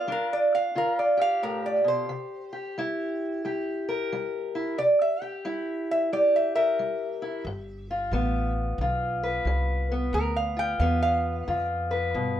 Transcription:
Already playing: steel-string acoustic guitar F4
0.08 steel-string acoustic guitar G3 D4
0.12 resonator guitar played with a steel bar A#4
0.33 resonator guitar played with a steel bar D5
0.55 resonator guitar played with a steel bar F5
0.75 steel-string acoustic guitar D3 F4, resonator guitar played with a steel bar A#4
0.99 resonator guitar played with a steel bar D5
1.17 steel-string acoustic guitar G4
1.21 resonator guitar played with a steel bar F5
1.43 steel-string acoustic guitar A2, resonator guitar played with a steel bar A#4
1.66 resonator guitar played with a steel bar D5
1.84 steel-string acoustic guitar B2, resonator guitar played with a steel bar C5
2.09 steel-string acoustic guitar C3
2.53 steel-string acoustic guitar G4
2.78 steel-string acoustic guitar G3 E4
3.45 steel-string acoustic guitar G3 G4
3.89 steel-string acoustic guitar A#4
4.13 steel-string acoustic guitar G3
4.55 steel-string acoustic guitar E4
4.78 steel-string acoustic guitar C3, resonator guitar played with a steel bar D5
5.01 resonator guitar played with a steel bar E5
5.22 steel-string acoustic guitar G4, resonator guitar played with a steel bar G5
5.45 steel-string acoustic guitar G3 E4
5.91 resonator guitar played with a steel bar E5
6.13 steel-string acoustic guitar G3 G4, resonator guitar played with a steel bar D5
6.36 resonator guitar played with a steel bar E5
6.55 steel-string acoustic guitar A#4, resonator guitar played with a steel bar E5
6.79 steel-string acoustic guitar G3
7.22 steel-string acoustic guitar E4
7.45 upright bass G1, steel-string acoustic guitar G2
7.91 steel-string acoustic guitar F4
8.12 upright bass A1, steel-string acoustic guitar G3 B3
8.78 upright bass B1, steel-string acoustic guitar D3 F4
9.23 steel-string acoustic guitar B4
9.45 upright bass C2, steel-string acoustic guitar G3
9.92 steel-string acoustic guitar B3
10.13 upright bass D2, steel-string acoustic guitar G2, resonator guitar played with a steel bar A#4
10.36 resonator guitar played with a steel bar F5
10.57 steel-string acoustic guitar F4, resonator guitar played with a steel bar G5
10.80 upright bass E2, steel-string acoustic guitar G3 B3, resonator guitar played with a steel bar F5
11.03 resonator guitar played with a steel bar F5
11.48 upright bass F2, steel-string acoustic guitar D3 F4
11.91 steel-string acoustic guitar B4
12.14 upright bass G2, steel-string acoustic guitar B2

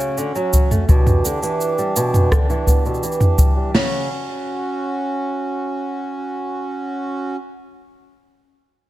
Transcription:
Already playing: nylon-string guitar C#3, harmonium C#4 F#4
0.00 shaker
0.17 nylon-string guitar D3, shaker
0.35 nylon-string guitar F#3, shaker
0.53 kick, shaker
0.71 nylon-string guitar A3, mid tom, shaker
0.88 nylon-string guitar B2, harmonium E3 D4 G4, kick, shaker
1.07 mid tom, shaker
1.25 nylon-string guitar D3, shaker
1.43 nylon-string guitar E3, shaker
1.61 shaker
1.78 nylon-string guitar G3, shaker
1.96 nylon-string guitar B2, shaker
2.14 mid tom, shaker
2.32 nylon-string guitar D3, kick, cross-stick, shaker
2.50 nylon-string guitar E3, shaker
2.67 nylon-string guitar B3, kick, shaker
2.85 nylon-string guitar B2, shaker
2.94 shaker
3.03 nylon-string guitar E3, shaker
3.12 shaker
3.20 mid tom, shaker
3.38 nylon-string guitar G3, kick, shaker
3.57 nylon-string guitar G3
3.75 nylon-string guitar C#3, harmonium C#4 F#4, snare, open hi-hat

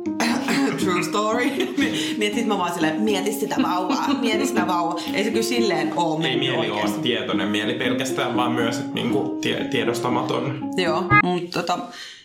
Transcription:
0.06 felt piano D#4
0.31 felt piano C#4
0.82 felt piano D#4
1.32 felt piano C#4
1.57 felt piano F#4
1.81 felt piano D#4
2.32 felt piano C#4
2.57 felt piano F#4
2.81 felt piano D#4
3.07 felt piano C#4
3.57 felt piano D#4
4.07 felt piano C#4
4.32 felt piano F4
4.57 felt piano D#4
5.06 felt piano C#4
5.33 felt piano F4
5.57 felt piano F4
5.82 felt piano D#4
6.33 felt piano F4
6.83 felt piano D#4
7.08 felt piano F#4
7.33 felt piano D#4
7.83 felt piano C4
8.09 felt piano F4
8.34 felt piano D#4
8.59 felt piano C#4
9.10 felt piano D#4
9.59 felt piano C#4
9.85 felt piano F4
10.11 felt piano D#4
10.61 felt piano C#4
10.86 felt piano F4
11.11 felt piano D#4, oboe G#4, frame drum

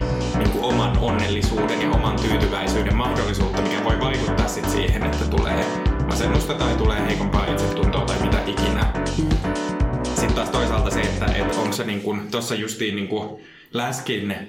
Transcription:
Already playing: analog synth bass B1, grand piano F#3 A3 B3 D4
0.09 closed hi-hat, low conga
0.21 open hi-hat
0.34 analog synth bass B1, grand piano F#3 A3 B3 D4, closed hi-hat, high conga
0.45 kick, snare, closed hi-hat
0.59 closed hi-hat
0.70 analog synth bass B1, grand piano F#3 A3 B3 D4, finger snap, open hi-hat
0.83 closed hi-hat
0.94 kick, closed hi-hat
1.08 analog synth bass F#1, grand piano F#3 A3 B3 D4, closed hi-hat
1.19 finger snap, open hi-hat
1.32 closed hi-hat, high conga
1.44 kick, snare, closed hi-hat
1.57 grand piano F#3 A3 B3 D4, closed hi-hat, high conga
1.68 open hi-hat
1.81 closed hi-hat, high conga
1.93 analog synth bass B1, grand piano F#3 A3 B3 D4, kick, closed hi-hat
2.06 closed hi-hat, low conga
2.18 open hi-hat
2.30 analog synth bass B1, grand piano F#3 A3 B3 D4, high conga
2.42 kick, snare, closed hi-hat
2.56 closed hi-hat
2.66 analog synth bass B1, grand piano F#3 A3 B3 D4, open hi-hat
2.80 closed hi-hat
2.91 kick, closed hi-hat
3.04 analog synth bass F#1, grand piano F#3 A3 B3 D4, closed hi-hat
3.16 open hi-hat, high conga
3.29 closed hi-hat
3.40 kick, snare, closed hi-hat, high conga
3.53 grand piano F#3 A3 B3 D4, closed hi-hat
3.65 open hi-hat
3.78 finger snap, closed hi-hat
3.89 analog synth bass G1, grand piano F#3 A3 B3 D4, kick, closed hi-hat
4.03 closed hi-hat, low conga
4.14 open hi-hat
4.27 analog synth bass G1, grand piano F#3 A3 B3 D4, closed hi-hat, high conga
4.39 kick, snare, closed hi-hat
4.52 closed hi-hat
4.63 analog synth bass G1, grand piano F#3 A3 B3 D4, finger snap, open hi-hat
4.77 closed hi-hat
4.88 kick, closed hi-hat
5.01 analog synth bass D2, grand piano F#3 A3 B3 D4, closed hi-hat
5.13 finger snap, open hi-hat
5.26 closed hi-hat, high conga
5.38 kick, snare, closed hi-hat
5.50 grand piano F#3 A3 B3 D4, closed hi-hat, high conga
5.62 open hi-hat
5.75 closed hi-hat, high conga
5.86 analog synth bass C2, grand piano E3 G3 B3 D4, kick, closed hi-hat
6.00 closed hi-hat, low conga
6.11 open hi-hat
6.23 analog synth bass C2, grand piano E3 G3 B3 D4, closed hi-hat, high conga
6.35 kick, snare, closed hi-hat
6.49 closed hi-hat
6.60 analog synth bass C2, grand piano E3 G3 B3 D4, open hi-hat
6.85 kick, closed hi-hat
6.98 analog synth bass G1, grand piano E3 G3 B3 D4, closed hi-hat
7.10 open hi-hat, high conga
7.23 closed hi-hat
7.34 analog synth bass C2, kick, snare, closed hi-hat, high conga
7.47 analog synth bass G1, grand piano E3 G3 B3 D4, closed hi-hat
7.59 analog synth bass G1, open hi-hat
7.72 finger snap, closed hi-hat
7.83 analog synth bass B1, grand piano F#3 A3 B3 D4, kick, closed hi-hat, cabasa
7.97 closed hi-hat, low conga, cabasa
8.08 open hi-hat, cabasa
8.21 analog synth bass B1, grand piano F#3 A3 B3 D4, closed hi-hat, high conga, cabasa
8.32 kick, snare, closed hi-hat, cabasa
8.46 closed hi-hat, cabasa
8.57 analog synth bass B1, grand piano F#3 A3 B3 D4, finger snap, open hi-hat, cabasa
8.71 closed hi-hat, cabasa
8.82 kick, closed hi-hat, cabasa
8.94 analog synth bass F#1, grand piano F#3 A3 B3 D4, closed hi-hat
9.06 finger snap, open hi-hat, cabasa
9.18 closed hi-hat, high conga, cabasa
9.31 kick, snare, closed hi-hat, cabasa
9.44 grand piano F#3 A3 B3 D4, closed hi-hat, high conga
9.55 open hi-hat, cabasa
9.69 closed hi-hat, high conga, cabasa
9.80 analog synth bass B1, grand piano F#3 A3 B3 D4, kick, closed hi-hat, cabasa
9.93 closed hi-hat, low conga, cabasa
10.05 open hi-hat, cabasa
10.17 analog synth bass B1, grand piano F#3 A3 B3 D4, high conga, cabasa
10.29 kick, snare, closed hi-hat, cabasa
10.42 closed hi-hat, cabasa
10.53 analog synth bass B1, grand piano F#3 A3 B3 D4, open hi-hat, cabasa
10.67 closed hi-hat, cabasa
10.78 kick, closed hi-hat, cabasa
10.91 analog synth bass F#1, grand piano F#3 A3 B3 D4, closed hi-hat
11.03 open hi-hat, high conga, cabasa
11.17 closed hi-hat, cabasa
11.28 kick, snare, closed hi-hat, high conga, cabasa
11.40 grand piano F#3 A3 B3 D4, closed hi-hat
11.52 open hi-hat, cabasa
11.66 finger snap, closed hi-hat, cabasa

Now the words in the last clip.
niin kuin oman onnellisuuden ja oman tyytyväisyyden mahdollisuutta, mikä voi vaikuttaa sit siihen, että tulee masennusta tai tulee heikompaa itsetuntoa tai mitä ikinä. Mm. Sitten taas toisaalta se, että et onko se niin kuin, tuossa justiin niin kuin läskin